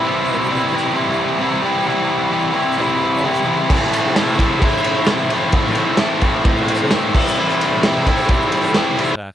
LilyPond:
<<
  \new Staff \with { instrumentName = "Overdriven electric guitar" } { \clef bass \time 4/4 \key c \major \tempo 4 = 131 <c e g c' e'>4 <c e g c' e'>8 <c e g c' e'>8 <c e g c' e'>4 <c e g c' e'>8 <c e g c' e'>8 | <c e g c' e'>4 <c e g c' e'>8 <c e g c' e'>8 <c e g c' e'>4 <c e g c' e'>8 <c e g c' e'>8 | <a, e a c' e'>4 <a, e a c' e'>8 <a, e a c' e'>8 <a, e a c' e'>4 <a, e a c' e'>8 <a, e a c' e'>8 | <a, e a c' e'>4 <a, e a c' e'>8 <a, e a c' e'>8 <a, e a c' e'>4 <a, e a c' e'>8 <c e g c' e'>8 |
<c e g c' e'>4 <c e g c' e'>8 <c e g c' e'>8 <c e g c' e'>4 <c e g c' e'>8 <c e g c' e'>8 | }
  \new DrumStaff \with { instrumentName = "Drums" } \drummode { \time 4/4 r4 r4 r4 r4 | r4 r4 r4 r4 | <cymc bd>8 cymr8 <cymr sn>8 <bd cymr>8 <bd cymr>8 cymr8 <cymr sn>8 cymr8 | <bd cymr>8 cymr8 <cymr sn>8 <bd cymr>8 <bd cymr>8 cymr8 <cymr sn>8 <cymc bd>8 |
r8 cymr8 <cymr sn>8 <bd cymr>8 <bd cymr>8 cymr8 <cymr sn>8 cymr8 | }
>>